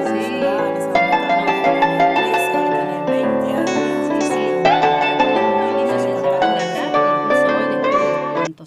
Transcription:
Already playing: steel-string acoustic guitar G3
0.05 steel-string acoustic guitar A2 G4
0.41 steel-string acoustic guitar C#4
0.58 steel-string acoustic guitar E3
0.95 steel-string acoustic guitar G3, resonator guitar played with a steel bar F5
1.12 steel-string acoustic guitar E2, resonator guitar played with a steel bar A5
1.29 resonator guitar played with a steel bar F5
1.47 steel-string acoustic guitar G4, resonator guitar played with a steel bar A5
1.64 steel-string acoustic guitar E3 C#4, resonator guitar played with a steel bar F5
1.82 resonator guitar played with a steel bar A5
2.00 steel-string acoustic guitar G4, resonator guitar played with a steel bar F5
2.16 steel-string acoustic guitar D2 F#4, resonator guitar played with a steel bar A5
2.34 resonator guitar played with a steel bar A5
2.53 steel-string acoustic guitar D4
2.71 steel-string acoustic guitar D3
3.07 steel-string acoustic guitar C4
3.23 steel-string acoustic guitar A2
3.57 steel-string acoustic guitar E4
3.67 steel-string acoustic guitar F#4
3.75 steel-string acoustic guitar D3 D4
4.10 steel-string acoustic guitar E4
4.20 steel-string acoustic guitar F#4
4.29 steel-string acoustic guitar D2 F#4
4.65 steel-string acoustic guitar D4, resonator guitar played with a steel bar F#5 A5
4.82 steel-string acoustic guitar D3, resonator guitar played with a steel bar F#5 A5
5.01 resonator guitar played with a steel bar F#5 A5
5.19 steel-string acoustic guitar C4, resonator guitar played with a steel bar A5
5.35 steel-string acoustic guitar A2 G4
5.71 steel-string acoustic guitar C#4
5.89 steel-string acoustic guitar B2
6.23 steel-string acoustic guitar C#3
6.42 steel-string acoustic guitar D2 E4, resonator guitar played with a steel bar F#5
6.59 steel-string acoustic guitar F#4
6.77 steel-string acoustic guitar D4
6.94 steel-string acoustic guitar D3, resonator guitar played with a steel bar D5
7.30 steel-string acoustic guitar C4, resonator guitar played with a steel bar D5
7.47 steel-string acoustic guitar A2, resonator guitar played with a steel bar C5
7.82 steel-string acoustic guitar E4, resonator guitar played with a steel bar D5
7.92 steel-string acoustic guitar F#4
8.01 steel-string acoustic guitar D3 D4
8.35 steel-string acoustic guitar E4, resonator guitar played with a steel bar C5

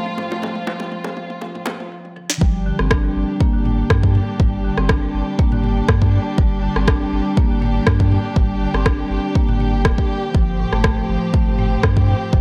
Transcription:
Already playing: string section G2 F3 C4 F4
0.06 mid tom
0.17 marimba A2, mid tom, low bongo
0.30 marimba A3, mid tom, high bongo
0.42 marimba F3, mid tom, low bongo
0.55 mid tom
0.67 marimba F3, mid tom, high bongo
0.80 mid tom, low bongo
0.92 marimba F3, mid tom
1.04 mid tom, low bongo
1.17 marimba F3, mid tom
1.30 mid tom
1.41 marimba F3, mid tom, low bongo
1.55 mid tom
1.66 marimba F3, mid tom, high bongo, low bongo
1.80 mid tom
1.92 marimba F3
2.05 high tom
2.16 marimba F3, mid tom
2.30 snare
2.41 sub bass G1, string section G3 D4 G4, marimba G3, kick
2.66 marimba D3
2.79 sub bass G1, marimba C4, cross-stick
2.91 marimba D4, kick, cross-stick
3.04 marimba G3
3.16 sub bass G1
3.40 marimba A#3, kick
3.54 sub bass G1, marimba D3
3.65 marimba A#3, mid tom
3.90 sub bass G2, kick, cross-stick
4.03 kick
4.15 mid tom
4.39 sub bass G1, marimba G3, kick, mid tom
4.65 marimba D3
4.78 sub bass G1, marimba C4, cross-stick
4.89 marimba D4, kick, cross-stick
5.03 marimba G3
5.14 sub bass G1
5.39 marimba A#3, kick
5.52 sub bass G1, marimba D3, mid tom
5.64 marimba A#3, mid tom
5.88 sub bass G2, kick, cross-stick
6.02 kick
6.38 sub bass G1, marimba G3, kick
6.63 marimba D3
6.76 sub bass G1, marimba C4, cross-stick
6.88 marimba D4, kick, cross-stick
7.01 marimba G3
7.13 sub bass G1
7.37 marimba A#3, kick
7.50 sub bass G1, marimba D3
7.62 marimba A#3, mid tom
7.87 sub bass G2, kick, cross-stick
8.00 kick
8.12 mid tom
8.36 sub bass G1, marimba G3, kick, mid tom
8.61 marimba D3
8.74 sub bass G1, marimba C4, cross-stick
8.86 marimba D4, kick, cross-stick
8.99 marimba G3
9.10 sub bass G1
9.35 marimba A#3, kick
9.49 sub bass G1, marimba D3, mid tom
9.60 marimba A#3, mid tom
9.85 sub bass D1, kick, cross-stick
9.98 kick
10.34 sub bass G1, string section F3 C4, marimba F3, kick
10.60 marimba A2
10.72 sub bass G1, marimba A3, cross-stick
10.84 kick, cross-stick
10.98 marimba F3
11.09 sub bass G1
11.34 marimba A3, kick
11.47 sub bass G1, marimba A2
11.58 marimba A3, mid tom
11.83 sub bass G2, kick, cross-stick
11.97 kick
12.08 mid tom
12.33 sub bass G1, marimba F3, kick, mid tom

